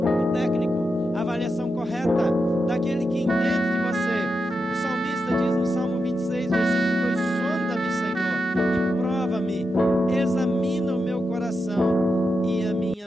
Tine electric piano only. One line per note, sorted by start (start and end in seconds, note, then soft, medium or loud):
0.00 0.02 F3 medium
0.00 1.28 F3 medium
0.00 0.03 A#3 medium
0.00 1.29 A#3 medium
0.00 0.04 D#4 medium
0.00 0.06 G#4 medium
0.00 2.09 C5 medium
0.00 2.16 C#5 medium
0.04 1.30 D#4 medium
0.04 1.30 G#4 medium
0.04 1.31 D#5 loud
2.04 3.01 F3 medium
2.04 3.02 A#3 medium
2.04 3.02 D#4 medium
2.04 3.03 G#4 medium
2.09 2.15 C5 medium
2.16 3.07 C#5 medium
3.26 4.53 F#3 medium
3.26 4.54 A3 medium
3.26 4.53 B3 medium
3.26 4.54 E4 medium
3.31 4.55 C#5 medium
5.29 6.25 F#3 medium
5.29 6.26 B3 medium
5.29 6.27 E4 medium
5.29 6.27 A4 medium
5.34 6.28 C#5 medium
6.49 7.77 F#3 medium
6.49 7.79 A3 medium
6.49 7.77 B3 medium
6.49 7.78 E4 medium
6.55 7.79 C#5 medium
8.55 9.50 F#3 medium
8.55 9.51 B3 medium
8.55 9.52 E4 medium
8.55 9.52 A4 medium
8.60 9.53 D5 medium
9.75 11.01 F#3 medium
9.75 11.02 B3 medium
9.75 11.03 E4 medium
9.75 11.03 A4 medium
9.80 11.04 C#5 loud
11.76 12.73 F#3 medium
11.76 12.74 B3 medium
11.76 12.75 E4 medium
11.76 12.75 A4 medium
11.81 12.76 C#5 medium